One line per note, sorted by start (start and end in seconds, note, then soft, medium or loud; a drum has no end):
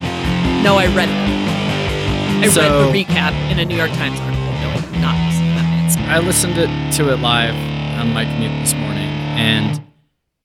0.03 0.17 F1 loud
0.03 0.23 F2 medium
0.03 0.24 C3 medium
0.03 0.25 F3 loud
0.03 open hi-hat medium
0.03 shaker medium
0.15 shaker soft
0.24 0.36 F2 medium
0.24 0.43 F2 loud
0.24 0.43 C3 loud
0.24 0.44 F3 loud
0.24 kick medium
0.24 open hi-hat medium
0.24 shaker medium
0.44 0.57 F1 medium
0.44 0.63 F2 medium
0.44 0.64 C3 medium
0.44 0.65 F3 medium
0.44 kick loud
0.44 open hi-hat medium
0.44 shaker medium
0.64 0.77 F#1 loud
0.64 0.84 F2 medium
0.64 0.84 C3 medium
0.64 0.85 F3 loud
0.64 snare loud
0.64 open hi-hat medium
0.64 shaker medium
0.85 0.98 G1 medium
0.85 1.03 G2 loud
0.85 1.04 D3 loud
0.85 1.05 G3 loud
0.85 kick loud
0.85 crash loud
0.85 shaker medium
1.04 1.18 G1 medium
1.04 1.26 G2 medium
1.04 1.26 D3 medium
1.04 1.27 G3 loud
1.04 shaker medium
1.19 shaker soft
1.26 1.38 G1 loud
1.26 1.46 G2 medium
1.26 1.47 D3 loud
1.26 1.47 G3 loud
1.26 kick medium
1.26 open hi-hat medium
1.26 shaker medium
1.46 1.59 G1 loud
1.46 1.66 G2 loud
1.46 1.67 D3 medium
1.46 1.68 G3 loud
1.46 snare loud
1.46 open hi-hat medium
1.46 shaker loud
1.59 shaker soft
1.68 1.80 G1 medium
1.68 1.85 G2 medium
1.68 1.86 D3 medium
1.68 1.87 G3 medium
1.68 open hi-hat medium
1.68 shaker medium
1.87 2.05 G2 medium
1.87 2.00 G2 medium
1.87 2.07 D3 loud
1.87 2.07 G3 loud
1.87 kick medium
1.87 open hi-hat medium
1.87 shaker loud
1.99 shaker soft
2.07 2.20 G1 medium
2.07 2.26 G2 medium
2.07 2.27 D3 medium
2.07 2.29 G3 medium
2.07 kick loud
2.07 open hi-hat medium
2.07 shaker medium
2.19 shaker soft
2.27 2.42 G1 medium
2.27 2.48 G2 medium
2.27 2.49 D3 medium
2.27 2.49 G3 loud
2.27 snare medium
2.27 shaker loud
2.40 shaker soft
2.49 2.61 G1 medium
2.49 2.68 G2 loud
2.49 2.69 D3 medium
2.49 2.69 G3 loud
2.49 snare loud
2.49 shaker medium
2.59 snare loud
2.69 2.89 D1 medium
2.69 2.88 D2 medium
2.69 kick loud
2.69 crash loud
2.90 muted distorted electric guitar stroke medium
2.90 muted picked electric bass stroke soft
2.90 open hi-hat medium
3.09 3.29 F1 loud
3.09 3.30 F2 loud
3.09 snare loud
3.09 open hi-hat medium
3.30 3.50 D1 medium
3.30 3.50 D2 medium
3.30 kick medium
3.30 open hi-hat medium
3.51 3.70 D1 medium
3.51 3.68 D2 medium
3.51 kick medium
3.51 open hi-hat medium
3.71 3.90 A1 loud
3.71 3.90 A2 medium
3.71 open hi-hat medium
3.91 4.30 C2 medium
3.91 4.32 C3 loud
3.91 snare loud
3.91 open hi-hat medium
4.14 open hi-hat medium
4.33 4.53 C2 medium
4.33 4.52 C3 medium
4.33 kick loud
4.33 open hi-hat medium
4.53 4.73 D1 medium
4.53 4.72 D2 medium
4.53 open hi-hat soft
4.73 muted picked electric bass stroke soft
4.73 muted distorted electric guitar stroke medium
4.73 snare loud
4.73 open hi-hat medium
4.93 5.95 E1 medium
4.93 5.96 E2 medium
4.93 kick medium
4.93 open hi-hat medium
5.16 kick medium
5.16 open hi-hat medium
5.37 open hi-hat medium
5.56 snare loud
5.56 open hi-hat medium
5.77 open hi-hat medium
5.97 9.62 D1 medium
5.97 9.66 D2 medium
5.97 9.68 A2 medium
5.97 kick loud
5.97 floor tom medium
6.01 9.70 D3 medium